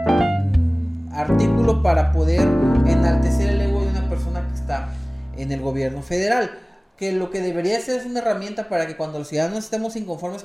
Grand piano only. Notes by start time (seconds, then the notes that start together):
0.06 F3 A3 B3 D4 G5
0.21 F5
1.29 E3 G3 A#3 C#4
2.38 F3 A3 C4 D4
2.62 C3
2.70 A#3
2.79 D4
2.87 E4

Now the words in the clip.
mm, artículo para poder enaltecer el ego de una persona que está en el gobierno federal. Que lo que debería ser es una herramienta para que cuando los ciudadanos estemos inconformes